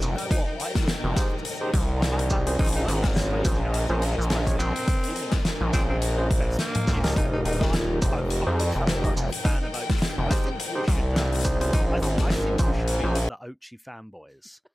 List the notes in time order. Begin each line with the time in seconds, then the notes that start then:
Already playing: A#4 D#5 G5
0.02 F1, shaker
0.18 closed hi-hat
0.31 D#4, kick, closed hi-hat
0.47 D#4
0.60 closed hi-hat
0.75 kick, snare, closed hi-hat
0.88 snare, closed hi-hat
1.04 F1
1.16 D#4 G4 G#4 C5, kick, snare, closed hi-hat, shaker
1.45 closed hi-hat
1.61 D#4 G4 G#4 C5
1.74 C2, kick, closed hi-hat
2.02 snare, closed hi-hat
2.19 closed hi-hat
2.30 D#4 G4 G#4 C5, kick, shaker
2.47 C#4 F4 G#4 C5, closed hi-hat
2.59 A#1 D#4, kick, closed hi-hat
2.62 closed hi-hat
2.65 closed hi-hat
2.67 closed hi-hat
2.73 D#4, closed hi-hat
2.88 G#1, closed hi-hat
3.04 kick, snare, closed hi-hat
3.16 snare, closed hi-hat
3.24 G#5
3.45 A#1 C#4 F4 G#4 C5, kick, closed hi-hat, shaker
3.74 closed hi-hat
3.89 A#1 C#4 F4 G#4 C5
4.02 closed hi-hat
4.18 A#1
4.30 snare, closed hi-hat
4.47 C#4 F4 G#4 C#5, kick, closed hi-hat
4.59 A#1 C4, shaker
4.76 closed hi-hat
4.88 kick, closed hi-hat
5.04 closed hi-hat
5.16 closed hi-hat
5.32 kick, snare, closed hi-hat
5.45 snare, closed hi-hat
5.61 A#1
5.73 A#1 C4 C#4 F4 G#4 C5, kick, snare, closed hi-hat, shaker
5.90 C4
6.02 closed hi-hat
6.18 C#4 F4 G#4 C5
6.31 kick, closed hi-hat
6.59 A#3, snare, closed hi-hat
6.75 closed hi-hat, high tom
6.87 C#2, kick, snare, shaker
7.04 D#4 G4 G#4 A#4, snare, closed hi-hat
7.16 F1 D#4, kick, closed hi-hat
7.33 D#4
7.45 D#1 D#4, closed hi-hat
7.53 closed hi-hat
7.61 kick, snare
7.73 snare, closed hi-hat
7.90 G5
8.02 F1 D#4 G4 G#4 C5, kick, closed hi-hat, shaker
8.30 closed hi-hat
8.47 F2 D#4 G4 G#4 C5
8.60 closed hi-hat
8.75 F1
8.87 snare, closed hi-hat
9.04 D#4 G4 G#4 D#5, kick, closed hi-hat
9.16 F1, shaker
9.33 closed hi-hat
9.45 D#4, kick, closed hi-hat
9.61 D#4
9.74 closed hi-hat
9.90 kick, snare, closed hi-hat
9.98 snare, closed hi-hat
10.02 closed hi-hat
10.07 closed hi-hat
10.18 F1
10.31 D#4 G4 G#4 C5, kick, snare, closed hi-hat, shaker
10.60 closed hi-hat
10.75 D#4 G4 G#4 C5
10.88 C2, kick, closed hi-hat
11.16 snare, closed hi-hat
11.32 closed hi-hat
11.35 closed hi-hat
11.39 closed hi-hat
11.41 closed hi-hat
11.43 D#4 G4 G#4 C5, kick, closed hi-hat, shaker
11.61 C#4 F4 G#4 C5, closed hi-hat
11.73 A#1 D#4 A#4, kick, closed hi-hat
11.90 D#4
12.01 G#1 G#5, closed hi-hat
12.18 kick, snare, closed hi-hat
12.30 snare, closed hi-hat
12.58 A#1 C#4 F4 G#4 C5, kick, closed hi-hat, shaker
12.88 closed hi-hat
13.04 A#1 C#4 F4 G#4 C5
13.15 closed hi-hat